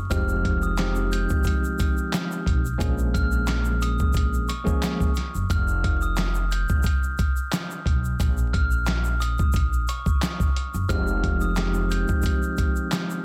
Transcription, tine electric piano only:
0.10 F3 G#3 C4 D#4 G4
0.78 F3 G#3 C4 D#4 G4
2.78 F3 G#3 A#3 C#4 G#4
4.64 F3 G#3 A#3 C#4 G#4
10.89 F3 G#3 C4 D#4 G4
11.56 F3 G#3 C4 D#4 G4

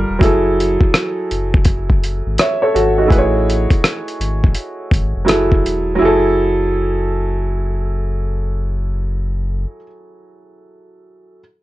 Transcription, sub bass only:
0.10 E1
0.22 F#1
1.31 F#1
2.26 G#1
2.75 G#1
3.11 A1
4.20 G#1
4.92 G#1
5.16 F#1
5.29 F#1
5.65 E1
6.01 F#1

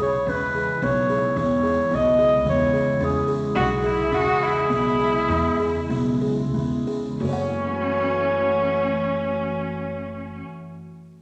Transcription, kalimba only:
0.00 G#4
0.28 C#4
0.55 G#4
0.83 B3
1.10 G#4
1.37 B3
1.63 G#4
1.91 B3
2.19 G#4
2.46 B3
2.74 G#4
3.01 C#4
3.28 G#4
3.56 C#4
3.84 G#4
4.12 C#4
4.41 G#4
4.69 B3
4.99 G#4
5.29 B3
5.60 G#4
5.90 B3
6.21 G#4
6.54 B3
6.87 G#4
7.21 F#4
7.25 A4
7.29 C#5 F#5

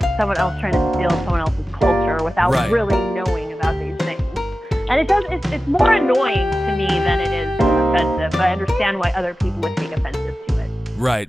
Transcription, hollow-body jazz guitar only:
0.03 F5
0.39 F#5
2.57 D5
2.93 A#4
3.28 A4
3.64 G4
3.99 C5
4.37 A#4
4.72 A4
5.09 B4
8.34 D5
8.69 C5
9.63 A#4
10.14 A4

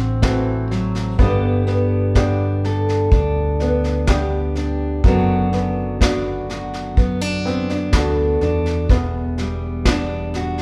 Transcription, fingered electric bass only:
Already playing: A1
1.19 G1
3.12 D2
5.04 F#1
6.97 F#2
7.93 D2
8.41 E2
8.89 E1

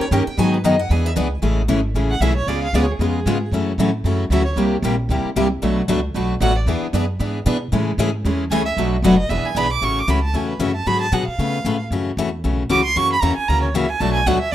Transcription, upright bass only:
0.11 G2
0.27 muted upright bass stroke
0.38 G#2
0.64 F#2
0.90 E2
1.16 C#2
1.42 A1
1.69 G#1
1.94 A1
2.20 B1
2.47 C#2
2.73 D2
2.99 F2
3.26 G#2
3.51 F#2
3.78 A2
4.04 F#2
4.30 D2
4.56 C2
4.82 A#1
5.09 D2
5.25 muted upright bass stroke
5.36 C2
5.63 B1
5.88 C#2
6.14 B1
6.41 A1
6.66 E2
6.82 muted upright bass stroke
6.93 F#2
7.20 G#2
7.46 B2
7.72 A2
7.98 G#2
8.25 E2
8.51 C#2
8.77 B1
9.02 F#1
9.29 E1
9.44 muted upright bass stroke
9.55 B1
9.81 A1
10.08 C#2
10.34 E2
10.59 F#2
10.87 G#2
11.12 B2
11.28 muted upright bass stroke
11.38 C#3
11.65 A2
11.91 F#2
12.17 E2
12.44 B1
12.70 C#2
12.96 F#2
13.22 E2
13.38 muted upright bass stroke
13.49 D2
13.74 C#2
14.00 B1
14.26 D2

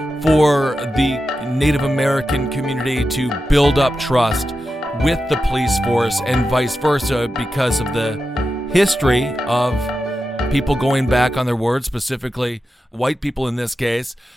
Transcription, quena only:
0.60 D5
0.67 B4
0.73 D5
0.92 F#5
1.09 E5
1.28 D5
4.66 D5
5.00 E5
5.17 E5
5.34 G5
8.71 D5
9.03 F#5
9.20 E5
9.39 D5

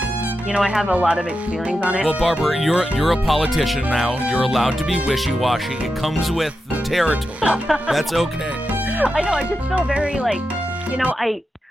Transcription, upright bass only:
0.02 A#1
0.92 F2
1.46 D#2
2.37 A#1
2.91 G1
3.81 D2
4.35 C2
5.25 G2
5.79 C2
6.16 C2
6.70 C2
7.06 C2
7.42 C2
8.14 A#1
8.68 G1
9.59 C2
9.95 E2
10.13 F2
11.04 C2

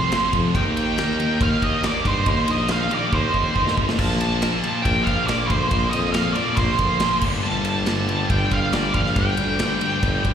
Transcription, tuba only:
0.33 F2
0.55 D#2
1.41 D#2
1.62 D#2
2.05 G2
2.27 D#2
2.49 A#1
2.92 A#1
3.12 D#2
3.34 F1
3.56 G1
3.77 A1
3.99 A#1
4.85 A#1
5.07 A#1
5.50 D2
5.71 A#1
5.93 F2
6.36 F2
6.58 A#1
6.79 D2
7.22 G1
7.44 G1
8.30 G1
8.51 G1
8.94 A#1
9.16 G1
9.39 D2
9.82 D2
10.03 G1
10.25 D2

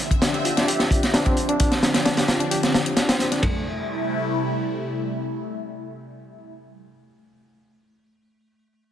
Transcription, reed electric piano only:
0.22 D4
0.34 G4
0.45 F4
0.57 D4
0.68 G4
0.80 C4
1.14 D4
1.26 C4
1.49 D4
1.60 D4
2.05 D4
2.17 G4
2.28 F4
2.40 D4
2.51 G4
2.63 C4
2.97 D4
3.09 C4
3.32 D4
3.43 A3

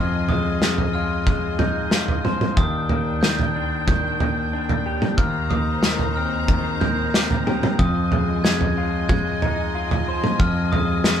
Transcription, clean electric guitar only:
Already playing: F3 G#3 D#4 F4 C5
0.29 G#3
0.62 G#3
0.95 F4
1.28 G#3
1.60 D#4
1.92 F4
2.25 C5
2.58 D#3
2.90 A#3
3.23 D#3
3.56 D4
3.87 D#3
4.20 A#3
4.53 D4
4.86 G4
5.19 D#3
5.51 A#3
5.84 D#3
6.17 C4
6.50 D#3
6.81 A#3
7.14 C4
7.46 G4
7.79 F3
8.11 G#3
8.44 G#3
8.78 F4
9.10 G#3
9.42 D#4
9.75 F4
10.08 C5
10.40 F3
10.73 G#3
11.05 G#3

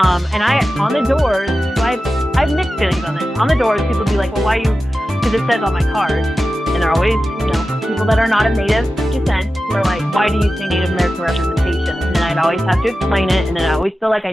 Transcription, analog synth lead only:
0.33 C6
0.48 D6
0.91 E6
1.19 G6
1.58 F#6
1.77 E6
2.35 F#6
2.76 E6
2.92 E6
3.50 D6
4.94 C6
5.10 D6
5.52 E6
5.81 G6
6.38 D6
6.97 C6
7.26 D6
7.55 E6
7.84 F#6
8.13 G6
9.56 C6
9.72 D6
10.14 E6
10.43 G6
11.00 E6
11.58 F#6
12.15 E6
12.73 D6

